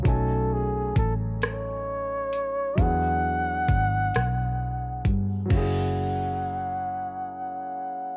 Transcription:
<<
  \new Staff \with { instrumentName = "Flugelhorn" } { \time 6/8 \key fis \minor \tempo 4. = 44 a'8 gis'8 a'8 cis''4. | fis''2~ fis''8 r8 | fis''2. | }
  \new Staff \with { instrumentName = "Grand piano" } { \time 6/8 \key fis \minor <fis a cis' dis' gis''>2. | <fis b d' e' gis'>2. | <fis ais cis' e' gis'>2. | }
  \new Staff \with { instrumentName = "Fingered electric bass" } { \clef bass \time 6/8 \key fis \minor b,,4 a,,2 | e,4 gis,,8 b,,4 g,8 | fis,,2. | }
  \new DrumStaff \with { instrumentName = "Drums" } \drummode { \time 6/8 <hh bd>4 <hh bd>8 <hh ss>4 hh8 | <hh bd>4 <hh bd>8 <hh ss>4 <hh bd>8 | <cymc bd>4. r4. | }
>>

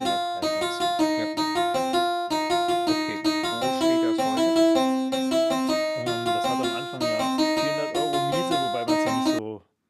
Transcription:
\new Staff \with { instrumentName = "Harpsichord" } { \time 5/4 \key c \phrygian \tempo 4 = 160 f'4 ees'8 f'8 f'8 ees'4 ees'8 f'8 c'8 | f'4 ees'8 f'8 f'8 ees'4 ees'8 f'8 c'8 | e'4 c'8 e'8 e'8 c'4 c'8 e'8 c'8 | ees'4 f'8 f'8 c'8 f'4 ees'8 c'8 ees'8 |
ees'4 f'8 f'8 c'8 f'4 ees'8 c'8 ees'8 | }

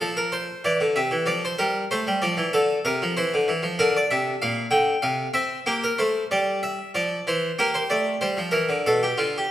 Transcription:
<<
  \new Staff \with { instrumentName = "Harpsichord" } { \time 3/4 \key f \major \tempo 4 = 95 << { a'16 bes'16 c''8 d''8 e''8 d''16 c''16 bes'8 | c''8 d''8 a'8 bes'8 c''4 | bes'16 d''16 e''8 f''8 g''8 f''8 e''8 | g'16 bes'16 c''8 d''8 e''8 d''8 c''8 |
bes'16 c''16 d''8 c''8 bes'8 a'16 g'16 f'16 g'16 | } \\ { r2. | r2. | d'2 r4 | r2. |
g'2 r4 | } >> }
  \new Staff \with { instrumentName = "Harpsichord" } { \clef bass \time 3/4 \key f \major f4 e16 d16 c16 e16 f8 g8 | a16 g16 f16 e16 d8 c16 f16 e16 d16 e16 f16 | d8 c8 bes,8 d8 c8 c'8 | bes8 a8 g4 f8 e8 |
bes8 a8 g16 f16 e16 d16 b,8 d8 | }
>>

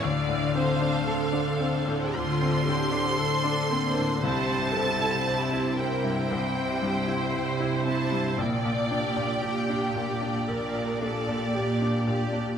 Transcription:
<<
  \new Staff \with { instrumentName = "Violin section" } { \time 4/4 \key d \minor \tempo 4 = 57 f''2 c'''2 | a''4. g''2 a''8 | g''2 d''2 | }
  \new Staff \with { instrumentName = "Violin section" } { \time 4/4 \key d \minor r8 <d' c''>4 <d' c''>4 <d' c''>4 <d' c''>8 | <e' c''>8 <e' c''>4 <e' c''>4 <e' c''>4 <e' c''>8 | r8 <g' d''>4 <g' d''>4 <g' d''>4 <g' d''>8 | }
  \new Staff \with { instrumentName = "Viola section" } { \time 4/4 \key d \minor d''8 c''8 a'4 f'8 g'8 a'8 bes8 | c''8 a'8 g'8 bes'8 c''2 | d''4 g'4 bes'8 a'8 g'4 | }
  \new Staff \with { instrumentName = "Grand piano" } { \time 4/4 \key d \minor d,16 a,16 c'16 d'16 a'16 d'16 c'16 a,16 d,16 c'16 a,16 d'16 a'16 d'16 c'16 a,16 | c,16 g,16 c'16 e'16 c''16 e'16 c'16 g,16 c,16 c'16 g,16 e'16 c''16 e'16 c'16 g,16 | bes,,16 bes,16 d'16 bes,16 g'16 d'16 bes,16 d'16 bes,,16 bes,16 d'16 bes,16 g'16 d'16 bes,16 d'16 | }
  \new Staff \with { instrumentName = "Harp" } { \time 4/4 \key d \minor d8 a8 d'8 c'8 d8 a8 d'8 c'8 | c8 g8 e'8 c'8 c8 g8 e'8 c'8 | bes,8 bes8 d'8 bes8 bes,8 d'8 bes8 d'8 | }
  \new Staff \with { instrumentName = "Cello section" } { \clef bass \time 4/4 \key d \minor d4 d4 d4 d4 | c4 c4 c4 c4 | bes,4 bes,4 bes,4 bes,4 | }
>>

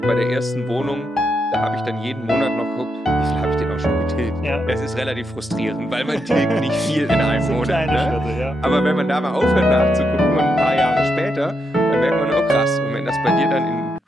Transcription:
<<
  \new Staff \with { instrumentName = "Grand piano" } { \time 2/4 \key a \major \tempo 4 = 78 b'4. gis''8 | fis''4 e''4 | fis''8 a'8 cis''8. b'16 | a'4 r4 |
cis''8 d''8 e''4 | fis''4 b'4 | b'16 dis''16 cis''8 d''16 fis''16 e''16 fis''16 | e''4 a'16 b'16 cis''16 d''16 |
\key cis \minor cis''8. a''16 gis''4 | }
  \new Staff \with { instrumentName = "Grand piano" } { \clef bass \time 2/4 \key a \major b,4 <gis d'>4 | a,4 <a cis' e'>4 | <d, a d'>4 <e, gis b d'>4 | a,4 <e a cis'>4 |
<a, e a cis'>4 <cis, e a cis'>4 | d,4 <d fis b>4 | <dis, fis a b>4 <d e gis b>4 | cis4 <e a e'>4 |
\key cis \minor cis4 <e gis e'>4 | }
>>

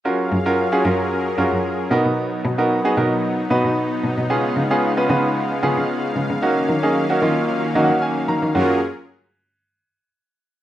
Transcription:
<<
  \new Staff \with { instrumentName = "Grand piano" } { \time 4/4 \key fis \major \tempo 4 = 113 << { r1 | r1 | r1 | r2 \tuplet 3/2 { r8. dis''16 fis''8 } gis''8 ais''8 |
r1 | } \\ { <cis' eis' fis' ais'>8 r16 <cis' eis' fis' ais'>8 <cis' eis' fis' gis'>16 <cis' eis' fis' ais'>8. r16 <cis' eis' fis' ais'>4 <b dis' fis' ais'>8~ | <b dis' fis' ais'>8 r16 <b dis' fis' ais'>8 <b dis' fis' gis'>16 <b dis' fis' ais'>8. r16 <b dis' fis' b'>4~ <b dis' fis' b'>16 r16 | <b cis' eis' gis'>8 r16 <b cis' eis' gis'>8 <b cis' eis' b'>16 <b cis' eis' b'>8. r16 <b cis' eis' gis'>4~ <b cis' eis' gis'>16 r16 | <ais cis' dis' fis'>8 r16 <ais cis' dis' gis'>8 <ais cis' dis' fis'>16 <ais cis' dis' eis'>8. r16 <ais cis' dis' fis'>4~ <ais cis' dis' fis'>16 r16 |
<ais cis' eis' fis'>8 r2. r8 | } >> }
  \new Staff \with { instrumentName = "Supersaw synth" } { \time 4/4 \key fis \major << { <fis cis' ais' eis''>2.~ <fis cis' ais' eis''>8 <fis dis'>8~ | <fis dis'>1 | <cis gis eis''>1 | <dis fis ais cis'>1 |
<fis cis' eis' gis' ais'>8 r2. r8 | } \\ { gis'2.~ gis'8 b8~ | b1~ | b1 | r1 |
r1 | } >> }
  \new Staff \with { instrumentName = "Cello" } { \clef bass \time 4/4 \key fis \major r8 fis,8 r8 fis,4 fis,16 fis,8 r16 b,16 b,16~ | b,8 b,8 r8 b,4 b,16 b,8 r16 b,16 b,16~ | b,8 cis8 r8 cis4 cis16 cis8 r16 cis16 cis16~ | cis8 dis8 r8 dis4 dis16 dis8 r16 dis16 dis16 |
fis,8 r2. r8 | }
>>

